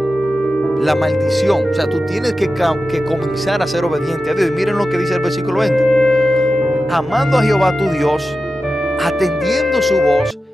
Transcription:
0.00 2.40 C2 soft
0.00 0.42 D#4 soft
0.00 0.87 G4 medium
0.00 0.63 G4 soft
0.00 0.21 A#4 soft
0.23 1.24 A#4 soft
0.43 1.44 D#4 soft
0.65 1.05 G4 soft
0.85 2.46 G2 soft
0.85 1.66 C5 medium
1.06 1.63 G4 soft
1.26 1.83 A#4 soft
1.45 2.01 D#4 soft
1.64 2.20 G4 soft
1.64 2.41 A#4 soft
1.84 2.46 A#4 soft
2.02 2.45 D#4 soft
2.21 2.80 G4 soft
2.41 5.56 C2 soft
2.41 3.21 A4 medium
2.61 3.18 F4 soft
2.81 3.39 G4 soft
3.00 3.57 D4 soft
3.19 3.78 F4 soft
3.19 4.00 G4 medium
3.40 4.36 G4 soft
3.59 4.55 D4 soft
3.79 4.16 F4 soft
3.98 5.58 C3 soft
3.98 5.39 A4 medium
4.18 4.76 F4 soft
4.38 4.96 G4 soft
4.57 5.16 D4 soft
4.77 5.37 F4 soft
4.97 5.95 G4 soft
5.17 5.59 D4 soft
5.38 5.59 F4 soft
5.56 7.16 C2 soft
5.56 6.82 C5 medium
5.77 6.32 D#4 soft
5.96 6.51 G4 soft
6.15 6.71 C4 soft
6.33 6.91 D#4 soft
6.52 7.48 G4 soft
6.73 7.67 C4 soft
6.93 7.15 D#4 soft
7.10 8.67 C#2 soft
7.10 7.88 F5 medium
7.31 7.85 F4 soft
7.49 8.04 G4 soft
7.68 8.24 C4 soft
7.86 8.42 F4 soft
7.86 8.62 D#5 medium
8.05 9.00 G4 soft
8.25 9.19 C4 soft
8.43 10.30 F4 soft
8.62 10.30 D2 soft
8.62 9.43 D5 medium
8.82 9.39 E4 soft
9.02 9.59 G4 soft
9.20 9.79 C4 soft
9.40 9.97 E4 soft
9.40 10.22 C5 medium
9.60 10.30 G4 soft
9.81 10.30 C4 soft
9.99 10.30 E4 soft
10.17 10.30 A2 soft
10.17 10.30 D5 medium

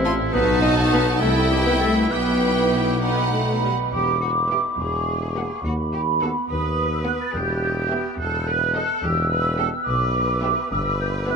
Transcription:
0.00 0.19 A1 medium
0.00 0.35 E4 medium
0.04 0.13 F4 medium
0.04 0.12 A4 medium
0.04 0.13 C6 medium
0.32 1.23 B1 medium
0.32 1.17 B1 medium
0.32 0.46 B3 medium
0.32 0.42 B3 medium
0.32 1.21 D#4 medium
0.32 1.17 D#4 medium
0.32 1.17 F#4 medium
0.32 0.60 B4 medium
0.32 0.61 B4 loud
0.32 1.17 A5 medium
0.62 0.75 D#4 medium
0.62 0.71 D#4 medium
0.62 0.75 D#5 loud
0.62 0.68 D#5 medium
0.91 1.04 B3 medium
0.91 1.00 B3 medium
0.91 0.98 B4 medium
0.91 1.05 B4 medium
1.19 2.10 C2 medium
1.19 2.09 C2 medium
1.19 1.34 A3 medium
1.19 1.30 A3 medium
1.19 2.10 E4 medium
1.19 2.09 E4 medium
1.19 2.13 E4 medium
1.19 1.49 A4 medium
1.19 1.50 A4 medium
1.19 2.09 G5 medium
1.50 1.65 G3 medium
1.50 1.57 G3 medium
1.50 1.56 G4 medium
1.50 1.65 G4 medium
1.64 1.72 B3 medium
1.64 1.80 B3 medium
1.64 1.70 B4 medium
1.64 1.73 B4 medium
1.79 1.93 A3 medium
1.79 2.10 A3 medium
1.79 1.86 A4 medium
1.79 1.94 A4 medium
2.10 3.69 B1 medium
2.10 3.01 B3 medium
2.10 3.01 E4 medium
2.10 3.48 G4 medium
2.10 3.01 B4 medium
2.10 3.01 G5 medium
3.03 3.31 B3 medium
3.03 3.71 D#4 medium
3.03 3.71 F#5 medium
3.03 3.89 B5 medium
3.33 3.63 A3 medium
3.64 3.72 G3 medium
3.92 4.63 E1 medium
3.92 4.62 E2 medium
3.92 4.20 G4 medium
3.92 4.79 D6 medium
4.22 4.30 F#4 medium
4.51 4.72 B3 soft
4.51 4.59 G4 medium
4.51 4.72 G4 medium
4.51 4.72 E5 medium
4.79 5.48 E1 medium
4.79 5.48 E2 medium
4.79 5.63 G#4 medium
4.79 5.65 C#6 medium
5.36 5.58 A#3 medium
5.36 5.58 F#4 medium
5.36 5.58 F#5 medium
5.65 6.33 D#2 medium
5.65 5.73 F#4 medium
5.65 6.49 B5 medium
5.93 6.01 G4 medium
6.22 6.43 B3 medium
6.22 6.43 F#4 medium
6.22 6.30 A4 medium
6.22 6.44 F#5 medium
6.50 7.17 D#2 medium
6.50 7.18 D#2 medium
6.50 7.33 B4 medium
6.50 6.91 D#6 medium
6.92 6.98 E6 medium
7.05 7.27 B3 medium
7.05 7.28 F#4 medium
7.05 7.27 F#5 medium
7.05 7.12 F#6 medium
7.20 7.34 A6 medium
7.34 8.02 E1 medium
7.34 8.02 E2 medium
7.34 8.19 G4 medium
7.34 7.97 G6 medium
7.90 8.12 B3 medium
7.90 8.12 G4 medium
7.90 8.12 E5 medium
8.19 8.87 E1 medium
8.19 8.87 E2 medium
8.19 8.47 A4 medium
8.19 9.02 F#6 medium
8.48 8.76 B4 medium
8.75 8.96 B3 medium
8.75 9.03 A4 medium
8.75 8.96 A4 medium
8.75 8.96 D#5 medium
9.03 9.70 E1 medium
9.03 9.71 E2 medium
9.03 9.31 G4 medium
9.03 9.87 E6 loud
9.31 9.59 B4 medium
9.59 9.80 B3 medium
9.59 9.80 G4 medium
9.59 9.67 A4 medium
9.59 9.80 E5 medium
9.87 10.55 B1 medium
9.87 10.70 B4 medium
9.87 10.72 D6 medium
10.43 10.64 B3 medium
10.43 10.65 G4 medium
10.43 10.64 E5 medium
10.72 11.35 G1 medium
10.72 11.35 B4 medium
10.72 11.00 E6 medium
11.00 11.07 G6 medium
11.27 11.35 B3 medium
11.27 11.35 B4 medium
11.27 11.35 E5 medium
11.27 11.35 F#6 medium

